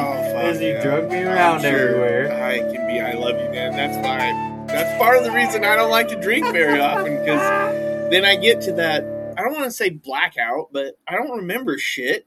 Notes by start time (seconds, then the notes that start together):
Already playing: D2 A2 F#5
0.12 E5
0.27 C#5
0.61 C#5
0.77 D5
1.09 F#5
1.26 E5
1.43 F#5
1.59 E5
1.76 D5
2.09 C#5
2.24 D5
2.57 D5
2.73 D2 A2 E5
3.05 F#5
3.23 D5
3.55 E5
3.71 F#5
4.03 G5
4.19 A5
4.68 E5
4.99 F#5
5.15 D5
5.29 G5 A5
5.48 E5
5.64 D5
6.60 D2 A2 D5